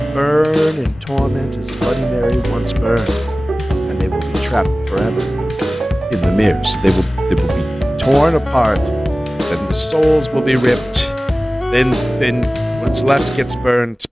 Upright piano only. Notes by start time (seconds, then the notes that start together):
Already playing: C#3 D3 A3 D5
1.18 F#3 A3 B3
1.81 E5
2.02 D5
2.23 C#5
2.43 F#3 G3 B3 C#4 B4
2.65 D5
2.86 C#5
3.06 B4
3.28 A4
3.49 G4
3.70 E3 F#3 C#4 F#4
4.12 G#4
4.54 A4
4.96 D3 A3 C#4 F#4
5.17 G4
5.38 A4
5.59 B4
5.80 C#5
6.01 D5
6.22 F#3 A3 B3 E5
6.43 F#5
6.65 A5
7.18 A4
7.38 B4
7.49 E3 F#3 C#4 C#5
7.81 D5
8.01 E5
8.13 F#5
8.74 E3 A3 D4 F4 C#5
8.83 F#4
10.33 D3 A3 B3 C#4 F#4
11.91 G3 A#3 D4 E4 G#4
11.99 A4
12.85 G3 B3 C#4 E4 F4
12.94 F#4
13.18 F#5
13.50 A5